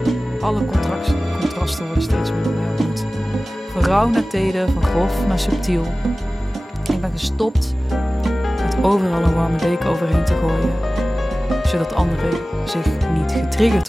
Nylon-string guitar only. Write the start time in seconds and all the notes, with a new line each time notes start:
0.06 B3
0.42 muted nylon-string guitar stroke
0.60 C4
1.10 D4
1.43 F4
1.78 muted nylon-string guitar stroke
1.97 E4
2.45 C4
2.80 A#3
3.14 muted nylon-string guitar stroke
3.34 C4
3.82 C#4
4.16 D#4
4.49 muted nylon-string guitar stroke
4.68 C#4
5.18 B3
5.53 A#3
5.87 muted nylon-string guitar stroke
6.05 B3
6.55 D4
6.89 F4
7.23 muted nylon-string guitar stroke
7.42 D4
7.92 C4
8.25 A#3
8.60 muted nylon-string guitar stroke
8.78 C4
9.27 D#4
9.62 F4
9.96 muted nylon-string guitar stroke
10.15 D#4
10.64 C4
10.97 A#3
11.31 muted nylon-string guitar stroke
11.50 C4
11.98 D#4
12.33 F4
12.67 muted nylon-string guitar stroke
12.86 D#4
13.35 C4
13.69 A#3